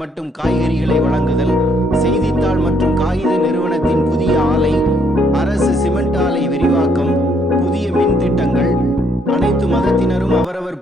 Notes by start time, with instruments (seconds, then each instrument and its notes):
0.43 fretless electric bass B1, synth keys F#3 B3 D#4 A#4
0.88 synth keys F#3 B3 D#4 A#4
1.46 synth keys F#3 B3 D#4 A#4
1.91 fretless electric bass F#1, synth keys F#3 B3 D#4 A#4
2.22 fretless electric bass F#1
2.35 synth keys F#3 B3 D#4 A#4
2.79 synth keys F#3 B3 D#4 A#4
3.23 synth keys F#3 B3 D#4 A#4
3.82 fretless electric bass D#2, synth keys F#3 B3 D#4 A#4
4.26 fretless electric bass F#1, synth keys F#3 B3 D#4 A#4
4.71 synth keys F#3 B3 D#4 A#4
4.86 fretless electric bass C#2
5.15 synth keys F3 B3 C#4 G#4
5.59 synth keys F3 B3 C#4 G#4
6.18 synth keys F3 B3 C#4 G#4
6.61 fretless electric bass F2, synth keys F3 B3 C#4 G#4
7.05 synth keys F3 B3 C#4 G#4
7.49 synth keys F3 B3 C#4 G#4
7.93 synth keys F3 B3 C#4 G#4
8.09 fretless electric bass B1
8.52 synth keys F3 B3 C#4 G#4
8.98 fretless electric bass B1
9.26 synth keys F3 B3 C#4 A#4
9.40 fretless electric bass C#2, synth keys F3 B3 C#4 G#4
9.70 synth keys F3 B3 C#4 A#4
9.84 fretless electric bass B1, synth keys F#3 B3 D#4 A#4
10.29 synth keys F#3 B3 D#4 A#4